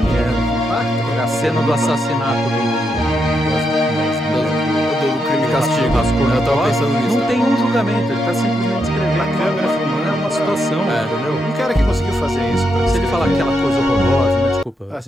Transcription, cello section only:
X:1
M:12/8
L:1/8
Q:3/8=82
K:F#
V:1 name="Cello section" clef=bass
A,,3 A,,3 A,,3 A,,3 | D,3 D,3 D,3 D,3 | A,,3 A,,3 A,,3 A,,3 | D,3 D,3 D,3 D,3 |
F,,3 F,,3 F,,3 F,,3 |]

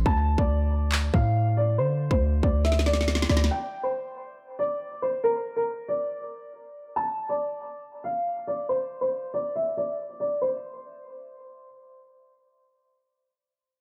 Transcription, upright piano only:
X:1
M:4/4
L:1/16
Q:1/4=139
K:Dm
V:1 name="Upright piano"
a3 d4- d z2 f4 d2 | c3 c3 d2 e2 d4 d2 | g3 c4- c z2 d4 c2 | B3 B3 d8- d2 |
a3 d4- d z2 f4 d2 | c3 c3 d2 e2 d4 d2 | c12 z4 | z16 |]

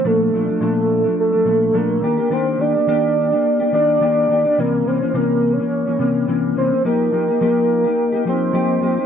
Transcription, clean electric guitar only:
X:1
M:4/4
L:1/16
Q:"Swing 16ths" 1/4=106
K:Bb
V:1 name="Clean electric guitar"
[B,,F,A,D]2 [B,,F,A,D] [F,A,D] [B,,F,A,D]3 [F,A,D]2 [F,A,D] [B,,F,A,D]2 [B,,F,A,D]2 [E,B,DG] [B,DG] | [E,B,DG]2 [E,B,DG] [B,DG] [E,B,DG]3 [B,DG]2 [B,DG] [E,B,DG]2 [E,B,DG]2 [E,B,DG] [B,DG] | [C,=E,B,_D]2 [C,E,B,D] [E,B,D] [C,E,B,D]3 [E,B,D]2 [E,B,D] [C,E,B,D]2 [C,E,B,D]2 [C,E,B,D] [E,B,D] | [F,B,EG]2 [F,B,EG] [B,EG] [F,B,EG]3 [B,EG]2 [B,EG] [F,B,EG]2 [F,B,EG]2 [F,B,EG] [B,EG] |]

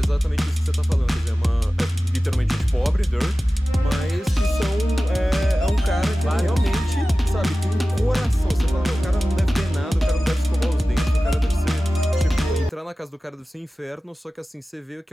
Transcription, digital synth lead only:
X:1
M:4/4
L:1/16
Q:"Swing 16ths" 1/4=170
K:Cm
V:1 name="Digital synth lead"
z16 | z16 | z16 | z e2 z8 z e2 z f |
b g2 z6 z b6 | z16 | z16 | z e2 z8 z e2 z f |
z6 z e2 c2 c B4 |]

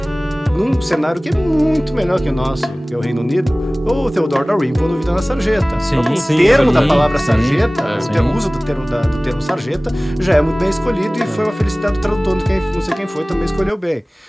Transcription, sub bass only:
X:1
M:4/4
L:1/16
Q:"Swing 16ths" 1/4=70
K:Edor
V:1 name="Sub bass" clef=bass
E,,,2 z4 D,,,4 E,,,2 z4 | E,,,3 z4 A,,, F,,,2 F,,,2 z2 E,,,2- | E,,,2 z4 D,,,4 E,,,2 z D,,, =F,,,2 | E,,,3 z4 A,,, F,,,2 F,,,2 z2 E,,,2 |]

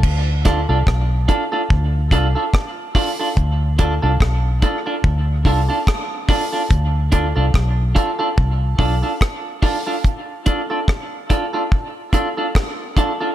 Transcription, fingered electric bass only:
X:1
M:4/4
L:1/16
Q:"Swing 16ths" 1/4=72
K:Ddor
V:1 name="Fingered electric bass" clef=bass
D,,3 C,, B,,,2 z2 D,,2 C,, z4 z | D,,3 C,, B,,,2 z2 D,,2 C,, z4 z | D,,3 C,, B,,,2 z2 C,,2 B,,, z4 z | z16 |]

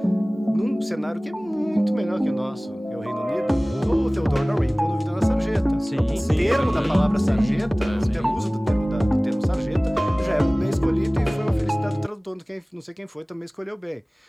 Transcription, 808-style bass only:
X:1
M:4/4
L:1/16
Q:1/4=139
K:C#m
V:1 name="808-style bass" clef=bass
z16 | z16 | C,,2 C, C,, C,,3 C,3 G,,6 | A,,,3 A,,,2 z2 A,,,2 E,, E,,3 A,,, A,,,2 |
F,,,2 F,, F,,, F,,,3 C,,3 F,,,3 A,,3 | G,,,3 G,,2 z2 G,,,2 F,,, G,,,2 G,, G,,, G,,,2 | C,,2 C, C,, C,,3 C,3 G,,6 |]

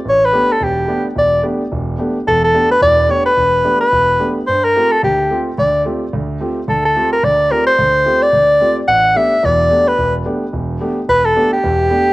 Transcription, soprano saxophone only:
X:1
M:4/4
L:1/8
Q:"Swing" 1/4=218
K:Aphr
V:1 name="Soprano saxophone"
^c =B2 A G3 z | d2 z6 | A A2 =B d2 ^c B- | =B3 B4 z |
c B2 A G3 z | d2 z6 | A A2 B d2 B c- | c3 d4 z |
^f2 e2 d3 =B- | =B z6 z | =B A2 G4- G |]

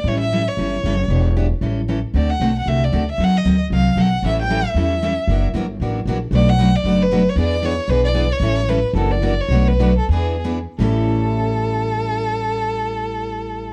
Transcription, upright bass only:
X:1
M:4/4
L:1/8
Q:"Swing" 1/4=229
K:Amix
V:1 name="Upright bass" clef=bass
A,,,4 G,,,2 F,,,2 | E,,,4 A,,,4 | D,,2 B,,,2 =C,,2 D,,2 | ^D,,2 =D,,2 ^B,,,2 =B,,,2 |
A,,,4 E,,4 | F,,,2 G,,,2 A,,,2 ^A,,,2 | B,,,4 F,,,4 | E,,4 B,,,4 |
A,,,4 F,,,4 | B,,,4 E,,4 | A,,,8- | A,,,8 |]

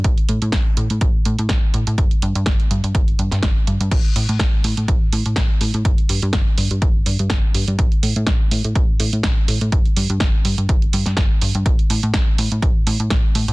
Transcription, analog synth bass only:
X:1
M:4/4
L:1/16
Q:"Swing 16ths" 1/4=124
K:G
V:1 name="Analog synth bass" clef=bass
A,,, z A,, A,, A,,, z A,, A,, A,,,2 A,, A,, A,,, z A,, A,, | G,,, G,, G,, G,, G,,, z G,, G,, G,,,2 G,, G,, G,,, z G,, G,, | A,,, z A,, A,, A,,, z A,, A,, A,,,2 A,, A,, A,,, z A,, A,, | G,,, G,, G,, G,, G,,, z G,, G,, G,,,2 G,, G,, G,,, z G,, G,, |
A,,, z A,, A,, A,,, z A,, A,, A,,,2 A,, A,, A,,, z A,, A,, | G,,, G,, G,, G,, G,,, z G,, G,, G,,,2 G,, G,, G,,, z G,, G,, | A,,, z A,, A,, A,,, z A,, A,, A,,,2 A,, A,, A,,, z A,, A,, |]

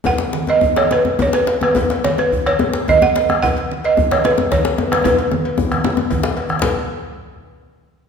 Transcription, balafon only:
X:1
M:12/8
L:1/8
Q:3/8=148
K:B
V:1 name="Balafon"
f3 d2 c B2 c B2 B- | B2 c B2 c2 z d f2 z | f3 d2 c B2 c3 B | B8- B2 z2 |
z12 |]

